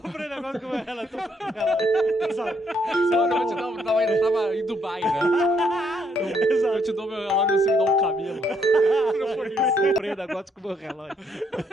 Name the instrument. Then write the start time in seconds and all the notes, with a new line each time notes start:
marimba
1.60 E5
1.79 A4
2.74 A5
2.94 F4
3.12 F5
3.31 A5
3.88 E5
4.08 A4
5.02 A5
5.21 F4
5.40 F5
5.59 A5
6.16 D5
6.35 A4
7.30 G5
7.49 G4
7.68 E5
7.87 G5
8.43 D5
8.63 A4
9.57 G5
9.77 G4